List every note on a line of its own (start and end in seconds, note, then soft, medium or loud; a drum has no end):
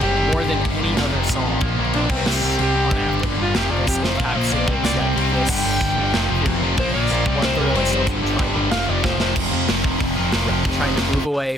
0.00 0.30 F#1 medium
0.00 0.15 C3 medium
0.00 0.15 G3 medium
0.00 0.16 C4 medium
0.00 0.65 G4 loud
0.00 crash medium
0.16 0.32 C3 medium
0.16 0.32 G3 medium
0.16 0.32 C4 medium
0.32 0.48 G1 medium
0.32 0.49 G2 medium
0.32 0.48 D3 medium
0.32 0.47 G3 medium
0.32 kick loud
0.32 crash medium
0.49 0.64 G1 medium
0.49 0.63 G2 medium
0.49 0.64 D3 medium
0.49 0.64 G3 medium
0.65 0.80 G1 medium
0.65 0.81 G2 medium
0.65 0.81 D3 medium
0.65 0.80 G3 medium
0.65 kick medium
0.65 crash medium
0.81 0.97 G1 medium
0.81 0.96 G2 medium
0.81 0.96 D3 medium
0.81 0.97 G3 loud
0.96 1.12 F1 loud
0.96 1.14 F2 medium
0.96 1.13 C3 loud
0.96 1.12 F3 loud
0.96 snare loud
0.96 crash medium
1.13 1.28 F1 medium
1.13 1.28 F2 medium
1.13 1.29 C3 medium
1.13 1.29 F3 loud
1.29 1.59 A1 medium
1.29 1.46 F2 medium
1.29 1.46 C3 medium
1.29 1.45 F3 medium
1.29 kick medium
1.29 crash medium
1.46 1.62 F2 medium
1.46 1.62 C3 medium
1.46 1.61 F3 medium
1.61 1.76 A#1 medium
1.61 1.78 A#2 medium
1.61 1.78 F3 medium
1.61 1.77 A#3 loud
1.61 kick loud
1.61 crash medium
1.78 1.93 A#1 medium
1.78 1.92 A#2 medium
1.78 1.92 F3 medium
1.78 1.93 A#3 loud
1.93 2.09 A#1 medium
1.93 2.09 A#2 medium
1.93 2.09 F3 medium
1.93 2.10 A#3 medium
1.93 2.12 D4 loud
1.93 crash medium
2.09 2.24 C2 loud
2.09 2.27 C3 loud
2.09 2.26 G3 loud
2.09 2.30 C4 medium
2.09 2.26 C4 medium
2.09 kick medium
2.09 crash medium
2.26 2.41 C2 medium
2.26 2.41 C3 medium
2.26 2.41 G3 medium
2.26 2.42 C4 loud
2.26 2.59 G4 medium
2.26 snare loud
2.26 crash medium
2.42 2.58 C2 medium
2.42 2.58 C3 medium
2.42 2.58 G3 medium
2.42 2.57 C4 medium
2.58 2.88 C2 medium
2.58 2.73 C3 medium
2.58 2.74 G3 medium
2.58 2.75 C4 medium
2.58 3.23 G4 loud
2.58 crash medium
2.75 2.90 C3 medium
2.75 2.91 G3 medium
2.75 2.91 C4 medium
2.91 3.06 G1 medium
2.91 3.07 G2 medium
2.91 3.07 D3 loud
2.91 3.07 G3 medium
2.91 kick loud
2.91 crash medium
3.08 3.22 G1 medium
3.08 3.21 G2 medium
3.08 3.22 D3 medium
3.08 3.22 G3 loud
3.22 3.38 G1 medium
3.22 3.37 G2 medium
3.22 3.37 D3 medium
3.22 3.37 G3 medium
3.22 kick medium
3.22 crash medium
3.38 3.53 G1 loud
3.38 3.54 G2 medium
3.38 3.54 D3 medium
3.38 3.54 G3 medium
3.38 3.58 F4 loud
3.55 3.70 F1 loud
3.55 3.70 F2 medium
3.55 3.70 C3 loud
3.55 3.69 F3 loud
3.55 3.72 G4 medium
3.55 snare loud
3.55 crash medium
3.70 3.86 F1 medium
3.70 3.86 F2 medium
3.70 3.86 C3 medium
3.70 3.87 F3 medium
3.70 3.87 D5 medium
3.87 4.17 F1 medium
3.87 4.03 F2 medium
3.87 4.03 C3 medium
3.87 4.03 F3 medium
3.87 4.05 G4 loud
3.87 kick medium
3.87 crash medium
4.03 4.20 F2 medium
4.03 4.19 C3 medium
4.03 4.19 F3 medium
4.03 4.20 C5 medium
4.03 snare medium
4.18 4.34 A#1 medium
4.18 4.36 A#2 medium
4.18 4.35 F3 medium
4.18 4.34 A#3 medium
4.18 4.38 F5 medium
4.18 kick loud
4.18 crash medium
4.35 4.50 A#1 medium
4.35 4.52 A#2 medium
4.35 4.52 F3 medium
4.35 4.52 A#3 medium
4.35 4.54 C5 medium
4.52 4.67 A#1 medium
4.52 4.68 A#2 medium
4.52 4.68 F3 medium
4.52 4.68 A#3 medium
4.52 4.68 D5 medium
4.52 crash medium
4.67 4.83 C2 medium
4.67 4.83 C3 loud
4.67 4.83 G3 medium
4.67 4.82 C4 loud
4.67 kick loud
4.83 4.98 C2 medium
4.83 4.98 C3 medium
4.83 4.99 G3 medium
4.83 4.99 C4 loud
4.83 5.02 D5 medium
4.83 snare loud
4.83 crash soft
4.99 5.15 C2 medium
4.99 5.15 C3 medium
4.99 5.15 G3 medium
4.99 5.15 C4 medium
4.99 5.16 G5 medium
5.16 5.45 C2 medium
5.16 5.31 C3 medium
5.16 5.32 G3 medium
5.16 5.32 C4 medium
5.16 crash medium
5.20 5.50 C4 medium
5.33 5.48 C3 medium
5.33 5.49 G3 medium
5.33 5.48 C4 medium
5.33 5.49 G5 medium
5.48 5.63 G1 medium
5.48 5.65 G2 medium
5.48 5.65 D3 medium
5.48 5.64 G3 loud
5.48 6.43 G5 loud
5.48 kick loud
5.48 crash medium
5.64 5.79 G1 medium
5.64 5.80 G2 medium
5.64 5.81 D3 medium
5.64 5.81 G3 loud
5.81 5.96 G1 medium
5.81 5.98 G2 medium
5.81 5.97 D3 medium
5.81 5.96 G3 medium
5.81 kick medium
5.81 crash medium
5.98 6.12 G1 loud
5.98 6.13 G2 medium
5.98 6.13 D3 medium
5.98 6.13 G3 medium
6.14 6.29 F1 loud
6.14 6.30 F2 medium
6.14 6.30 C3 loud
6.14 6.29 F3 loud
6.14 snare loud
6.14 crash medium
6.30 6.44 F1 medium
6.30 6.45 F2 medium
6.30 6.46 C3 medium
6.30 6.46 F3 medium
6.46 6.75 F1 medium
6.46 6.63 F2 medium
6.46 6.62 C3 medium
6.46 6.62 F3 medium
6.46 kick medium
6.46 crash medium
6.63 6.78 F2 medium
6.63 6.77 C3 medium
6.63 6.76 F3 medium
6.77 6.92 A#1 medium
6.77 6.95 A#2 medium
6.77 6.94 F3 medium
6.77 6.94 A#3 loud
6.77 6.93 C5 loud
6.77 kick loud
6.77 crash medium
6.94 7.09 A#1 medium
6.94 7.09 A#2 medium
6.94 7.10 F3 medium
6.94 7.10 A#3 loud
6.94 7.41 D5 loud
7.10 7.25 A#1 medium
7.10 7.26 A#2 medium
7.10 7.26 F3 medium
7.10 7.26 A#3 medium
7.10 crash medium
7.26 7.41 C2 loud
7.26 7.43 C3 medium
7.26 7.43 G3 loud
7.26 7.43 C4 medium
7.26 kick medium
7.42 7.57 C2 loud
7.42 7.57 C3 medium
7.42 7.58 G3 medium
7.42 7.58 C4 loud
7.42 7.59 C5 loud
7.42 snare loud
7.42 crash soft
7.59 7.73 C2 medium
7.59 7.74 C3 medium
7.59 7.75 G3 loud
7.59 7.73 C4 medium
7.59 7.79 A#4 medium
7.74 8.06 F1 medium
7.74 7.90 C3 medium
7.74 7.91 G3 medium
7.74 7.91 C4 loud
7.74 8.07 C5 loud
7.74 crash medium
7.91 8.06 C3 medium
7.91 8.06 G3 medium
7.91 8.06 C4 medium
8.06 8.21 G1 medium
8.06 8.23 G2 medium
8.06 8.22 D3 loud
8.06 8.21 G3 loud
8.06 kick loud
8.06 crash medium
8.22 8.37 G1 loud
8.22 8.38 G2 medium
8.22 8.38 D3 loud
8.22 8.39 G3 loud
8.39 8.54 G1 medium
8.39 8.55 G2 medium
8.39 8.55 D3 medium
8.39 8.54 G3 medium
8.39 kick medium
8.39 crash medium
8.55 8.72 G1 loud
8.55 8.70 G2 medium
8.55 8.70 D3 medium
8.55 8.70 G3 medium
8.70 8.86 F1 medium
8.70 8.87 F2 medium
8.70 8.87 C3 loud
8.70 8.86 F3 medium
8.70 8.91 F5 loud
8.70 snare medium
8.70 crash medium
8.87 9.02 F1 medium
8.87 9.01 F2 medium
8.87 9.02 C3 loud
8.87 9.02 F3 loud
8.87 9.04 D5 medium
9.02 9.33 F1 loud
9.02 9.19 F2 medium
9.02 9.18 C3 medium
9.02 9.17 F3 medium
9.02 9.20 C5 medium
9.02 kick medium
9.02 snare medium
9.19 9.33 F2 medium
9.19 9.34 C3 medium
9.19 9.34 F3 loud
9.19 9.36 C5 medium
9.19 snare medium
9.24 9.35 F2 medium
9.34 9.51 F1 loud
9.34 9.51 F2 medium
9.34 9.49 C3 loud
9.34 9.50 F3 loud
9.34 kick loud
9.34 crash loud
9.40 10.15 F3 loud
9.50 9.66 F2 medium
9.50 9.68 F2 medium
9.50 9.66 C3 medium
9.50 9.67 F3 loud
9.67 9.84 F1 loud
9.67 9.83 F2 medium
9.67 9.82 C3 medium
9.67 9.83 F3 loud
9.67 snare loud
9.67 open hi-hat medium
9.83 9.99 F1 loud
9.83 9.97 F2 medium
9.83 9.98 C3 medium
9.83 9.98 F3 medium
9.83 kick medium
9.98 10.15 F1 loud
9.98 10.15 F2 medium
9.98 10.15 C3 loud
9.98 10.14 F3 loud
9.98 kick loud
9.98 open hi-hat medium
10.15 10.32 F1 medium
10.15 10.31 F2 medium
10.15 10.31 C3 loud
10.15 10.32 F3 loud
10.32 10.48 F1 medium
10.32 10.48 F2 medium
10.32 10.47 C3 medium
10.32 10.47 F3 loud
10.32 snare loud
10.32 open hi-hat medium
10.37 10.66 F3 medium
10.48 10.64 F1 loud
10.48 10.63 F2 medium
10.48 10.63 C3 medium
10.48 10.63 F3 medium
10.64 10.80 F1 medium
10.64 10.81 F2 medium
10.64 10.81 C3 medium
10.64 10.80 F3 loud
10.64 kick loud
10.64 open hi-hat medium
10.68 11.28 C3 loud
10.68 11.28 F3 loud
10.81 10.96 F1 loud
10.81 10.95 F2 medium
10.81 10.95 C3 medium
10.81 10.96 F3 loud
10.96 11.12 F1 loud
10.96 11.13 F2 medium
10.96 11.13 C3 medium
10.96 11.12 F3 medium
10.96 snare loud
10.96 open hi-hat medium
11.13 11.28 F1 loud
11.13 11.28 F2 medium
11.13 11.28 C3 medium
11.13 11.28 F3 loud
11.13 kick medium